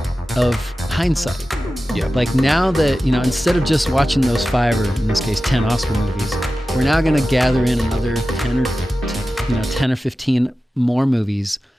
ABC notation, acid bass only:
X:1
M:4/4
L:1/16
Q:1/4=122
K:Fm
V:1 name="Acid bass" clef=bass
F,, F,, B,, F,, E,, z F,, F,, z F, F,, z E,, F, z C, | F,, F,, B,, F,, E,, z F,, F,, z F, F,, z F, F,, z E,, | F,, F,, B,, F,, z2 F,, F,, z F, F,, z F, F,, z E,, | F,, F,, B,, F,, E,, z F,, F,, z F, F,, z F, F,, z E,, |
F,, F,, B,, F,, E,, z F,, F,, z F, A,, z B,, E,, F,,, F,, |]